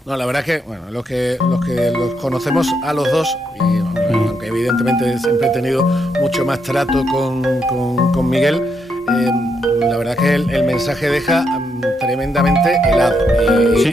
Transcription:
1.40 F3
1.77 D5
1.95 F4
2.32 F4
2.50 C4
2.68 A5
3.05 C5
3.23 G5
3.60 F3
3.96 D5
4.14 F4
4.51 F4
4.69 A#3
4.88 G5
5.24 A#4
5.43 F5
5.79 F3
6.15 D5
6.34 F4
6.70 F4
6.89 C4
7.07 A5
7.44 C5
7.62 G5
7.98 F3
8.35 D5
8.53 F4
8.90 F4
9.08 A#3
9.27 G5
9.63 A#4
9.82 F5
10.18 F3
10.55 D5
10.73 F4
11.10 F4
11.28 C4
11.47 A5
11.83 C5
12.01 G5
12.37 F3
12.47 G5
12.56 F5
12.65 G5
12.73 F5
12.84 E5
12.92 F4 D5
13.01 C5
13.11 A#4
13.20 C5
13.29 D5
13.38 A#4
13.48 A#3 C5
13.57 A#4
13.66 A4
13.75 G4

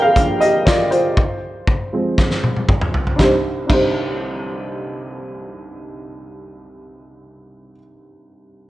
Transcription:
Already playing: F3 A#3 D4 F4 A#4 D5 F5 G5
0.02 G#4 F5
0.16 F3 A#3 D4, kick, closed hi-hat
0.40 G4 D#5, closed hi-hat
0.65 F4 D5, kick, snare, closed hi-hat
0.91 F4 C5, closed hi-hat
1.17 kick
1.67 kick
1.93 F3 G#3 C4
2.18 kick, snare
2.31 snare
2.44 high tom
2.57 high tom
2.69 kick, mid tom
2.81 mid tom
2.94 floor tom
3.07 floor tom
3.16 C2 D4 D#4, kick, snare
3.20 G4 C5
3.66 C2 D4 D#4, kick, crash
3.71 G4 C5

